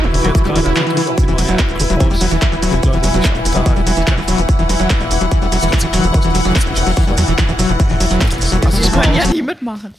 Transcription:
Already playing: E3 E4 F#4 B4
0.04 E1 E3, closed hi-hat
0.14 E1, open hi-hat
0.25 E1 F#3, closed hi-hat
0.35 E3, kick, closed hi-hat
0.45 E1 G3, closed hi-hat
0.56 D1 E3, open hi-hat
0.66 E1 E4, closed hi-hat
0.76 E3, clap, closed hi-hat
0.87 E3, closed hi-hat
0.97 E3, open hi-hat
1.07 closed hi-hat
1.18 E3 E4, kick, closed hi-hat, maracas
1.28 E1 E3, closed hi-hat, maracas
1.38 E1 F#3, open hi-hat, maracas
1.48 E1 F#3, closed hi-hat, maracas
1.59 E4, kick, clap, closed hi-hat, maracas
1.69 E1, closed hi-hat, maracas
1.80 E1, open hi-hat, maracas
1.90 E1 F#3, closed hi-hat, maracas
2.00 E3, kick, closed hi-hat, maracas
2.10 E1 G3, closed hi-hat, maracas
2.20 E1 F#3 F#5, open hi-hat, maracas
2.31 E1 E3, closed hi-hat, maracas
2.41 E3, kick, clap, closed hi-hat, maracas
2.52 E1 E3, closed hi-hat, maracas
2.62 D1 F#3, open hi-hat, maracas
2.73 E1 E3, closed hi-hat, maracas
2.83 kick, closed hi-hat, maracas
2.93 E1 E3, closed hi-hat, maracas
3.03 E1 F#3, open hi-hat, maracas
3.14 E1 F#3, closed hi-hat, maracas
3.25 E4, kick, clap, closed hi-hat, maracas
3.35 E1, closed hi-hat, maracas
3.45 E1, open hi-hat, maracas
3.56 E1 F#3, closed hi-hat, maracas
3.66 E3, kick, closed hi-hat, maracas
3.76 E1 G3, closed hi-hat, maracas
3.87 E1 F#3, open hi-hat, maracas
3.97 E1 E3, closed hi-hat, maracas
4.07 E3, kick, clap, closed hi-hat, maracas
4.18 E1 E3, closed hi-hat, maracas
4.28 D1 F#3, open hi-hat, maracas
4.38 E1 E3, closed hi-hat, maracas
4.49 kick, closed hi-hat, maracas
4.59 E1 E3, closed hi-hat, maracas
4.69 E1 F#3, open hi-hat, maracas
4.80 E1 F#3, closed hi-hat, maracas
4.90 E4, kick, clap, closed hi-hat, maracas
5.00 E1, closed hi-hat, maracas
5.11 E1, open hi-hat, maracas
5.21 E1 F#3, closed hi-hat, maracas
5.31 E3, kick, closed hi-hat, maracas
5.42 E1 G3, closed hi-hat, maracas
5.52 E1 F#3, open hi-hat, maracas
5.62 E1 E3, closed hi-hat, maracas
5.73 E3, kick, clap, closed hi-hat, maracas
5.82 E1 E3, closed hi-hat, maracas
5.93 D1 F#3, open hi-hat, maracas
6.04 E1 E3, closed hi-hat, maracas
6.14 kick, closed hi-hat, maracas
6.24 E1 E3, closed hi-hat, maracas
6.35 E1 F#3, open hi-hat, maracas
6.45 E1 F#3, closed hi-hat, maracas
6.56 E4, kick, clap, closed hi-hat, maracas
6.66 E1, closed hi-hat, maracas
6.76 E1, open hi-hat, maracas
6.87 E1 F#3, closed hi-hat, maracas
6.96 E3, kick, closed hi-hat, maracas
7.07 E1 G3, closed hi-hat, maracas
7.17 E2 F#3, open hi-hat, maracas
7.28 E1 E3, closed hi-hat, maracas
7.38 E3, kick, clap, closed hi-hat, maracas
7.49 E1 E3, closed hi-hat, maracas
7.59 E1 F#3, open hi-hat, maracas
7.69 E1 E3, closed hi-hat, maracas
7.80 E3 A3, kick, closed hi-hat, maracas
7.89 E1 E3, closed hi-hat, maracas
8.00 E1 F#3, open hi-hat, maracas
8.11 E1 F#3, closed hi-hat, maracas
8.21 E4, kick, clap, closed hi-hat, maracas
8.31 E1, closed hi-hat, maracas
8.41 E1, open hi-hat, maracas
8.52 E1 F#3, closed hi-hat, maracas
8.62 E3, kick, closed hi-hat, maracas
8.73 E1 G3, closed hi-hat, maracas
8.83 E1 F#3 A5, open hi-hat, maracas
8.93 E1 E3, closed hi-hat, maracas
9.03 E3, kick, clap, closed hi-hat, maracas
9.14 E1 E3, closed hi-hat, maracas
9.25 D1 F#3, open hi-hat, maracas

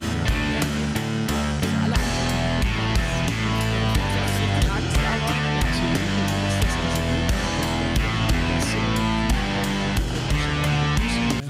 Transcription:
Already playing: E2 A2 E3
0.28 D2 D3 A3 D4, kick, ride
0.62 D2 D3 A3, snare, ride
0.95 A2 D3 A3, ride
1.29 D2 D3 A3, ride
1.62 F#2 D3 A3, ride
1.96 E1 E2, kick, crash
2.29 ride
2.62 A1 A2, kick, ride
2.95 E1 E2, kick, ride
3.28 A1 A2, snare, ride
3.61 ride
3.95 G1 G2, kick, ride
4.28 ride
4.62 E1 E2, kick, ride
4.95 D2 D3, kick, ride
5.27 D2 D3, ride
5.61 E1 E2, kick, ride
5.95 G1 G2, snare, ride
6.28 ride
6.62 E1 E2, kick, ride
6.95 ride
7.29 E1 E2, kick, crash
7.63 ride
7.96 A1 A2, kick, ride
8.29 E1 E2, kick, ride
8.62 A1 A2, snare, ride
8.96 ride
9.29 G1 G2, kick, ride
9.64 ride
9.97 E1 E2, kick, ride
10.14 snare
10.30 D2 D3, kick, ride
10.64 D2 D3, ride
10.97 A#1 A#2, kick, ride
11.30 snare, ride

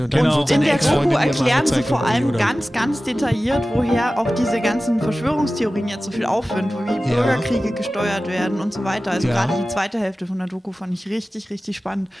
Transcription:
0.51 G#2 C5 D#5 G#5
0.90 G#3 C4 D#4 G#4 C5 F5
1.12 D#5
1.26 C3 E4 G4 C5
1.57 C5
1.64 G3 A#3 E4
1.86 C#5
2.01 F2 F4 G#4 C5
2.39 F3 G#3 D#4
2.77 C2
3.14 F3 G#3 D#4
3.51 A#2 D5 F5 G#5
3.89 F3 A#3 D4 G5
4.11 F5
4.25 F2 G#4 A#4 D5
4.47 F5
4.63 F3 A#3 D4 A#4 D5 F5
5.01 D#3 G4 A#4 D#5
5.38 F2 F3
5.75 G2 G3
6.13 A#2 A#3
6.50 G#2 C5 D#5 G#5
6.87 G#3 C4 D#4 G#4 C5 F5
7.09 D#5
7.24 C3 E4 G4 C5
7.54 C5
7.62 G3 A#3 E4
7.85 C#5
7.99 F2 F4 G#4 C5
8.37 F3 G#3 D#4
8.75 C2
9.11 F3 G#3 D#4
9.49 A#2 D5 F5 G#5

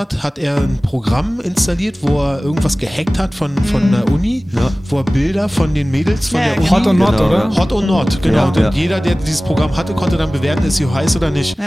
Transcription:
0.57 F#2, kick, low conga
1.07 kick
1.57 kick
2.07 kick
2.57 kick, low conga
3.07 kick
3.57 kick
3.82 low conga
4.07 kick
4.57 kick, low conga
5.07 kick
5.57 kick
6.07 kick
6.57 kick, low conga
7.07 kick
7.57 kick
7.82 low conga
8.07 kick
8.57 kick, low conga
9.07 kick
9.57 kick
10.07 kick
10.57 kick, low conga
11.07 kick

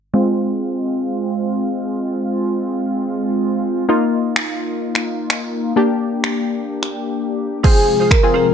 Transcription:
0.14 G#3 C4 F4
3.89 A#3 D#4 F4
4.36 finger snap
4.95 finger snap
5.30 finger snap
5.76 A#3 D4 G4
6.24 finger snap
6.83 finger snap
7.64 C3 F3 G#3 C4 F4 G#4 C5, kick, crash
7.87 muted clean electric guitar stroke
8.00 F4 G#4 C5
8.11 A#4, finger snap, kick
8.23 C4 F4 G#4, muted clean electric guitar stroke
8.34 F4 G#4 C5
8.47 muted clean electric guitar stroke

